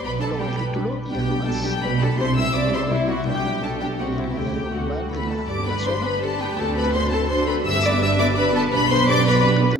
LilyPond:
<<
  \new Staff \with { instrumentName = "Violin section" } { \time 3/4 \key g \major \tempo 4 = 167 b''8 a''8 g''8 b''8 r4 | g''4 a''8 g''8 b''8 a''8 | c'''8 e'''8 d'''8 c'''8 e''8 fis''8 | g''4 a''8 g''8 fis''8 e''8 |
g''4 fis''4 b''8 a''8 | d'''8 b''8 c'''8 b''8 a''8 g''8 | a''8 b''8 c'''8 a''8 c'''8 b''8 | e'''8 d'''8 e'''8 d'''8 b''8 a''8 |
b''8 c'''8 d'''8 b''8 r4 | }
  \new Staff \with { instrumentName = "Violin section" } { \time 3/4 \key g \major b'8 a'8 g'8 b'8 r4 | g'4 a'8 g'8 b'8 a'8 | c''8 e''8 d''8 c''8 e'8 fis'8 | g'4 a'8 g'8 fis'8 e'8 |
g'4 fis'4 b'8 a'8 | d''8 b'8 c''8 b'8 a'8 g'8 | a'8 b'8 c''8 a'8 c''8 b'8 | e''8 d''8 e''8 d''8 b'8 a'8 |
b'8 c''8 d''8 b'8 r4 | }
  \new Staff \with { instrumentName = "Viola section" } { \time 3/4 \key g \major r4 <g d'>4 <g d'>4 | <g d'>8 <g d'>8 <g d'>8 <g d'>8 <g d'>8 <g d'>8 | <g e'>8 <g e'>8 <g e'>8 <g e'>8 <g e'>8 <g e'>8 | <g d'>8 <g d'>8 <g d'>8 <g d'>8 <g c'>8 <g c'>8 |
<d a>8 <d a>8 d4 e8 d8 | <d' g'>8 <b b'>8 <d' g'>8 <b b'>8 <d' g'>8 <b b'>8 | <d' fis'>8 <c' a'>8 <d' fis'>8 <c' a'>8 <d' fis'>8 <c' a'>8 | <d' g'>8 <b b'>8 <d' g'>8 <b b'>8 <d' g'>8 <b b'>8 |
<d' g'>8 <b b'>8 <d' g'>8 <b b'>8 <d' g'>8 <b b'>8 | }
  \new Staff \with { instrumentName = "Cello section" } { \clef bass \time 3/4 \key g \major b,4 r2 | b,4 b,4 b,4 | c4 c4 c4 | b,4 b,4 c4 |
d,4 d,4 d,4 | g,2. | d,2. | g,2. |
b,2. | }
  \new Staff \with { instrumentName = "Double bass section" } { \clef bass \time 3/4 \key g \major b,,4 r2 | b,,4 b,,4 b,,4 | c,4 c,4 c,4 | b,,4 b,,4 c,4 |
d,4 d,4 d,4 | g,,2. | d,2. | g,,2. |
b,,2. | }
>>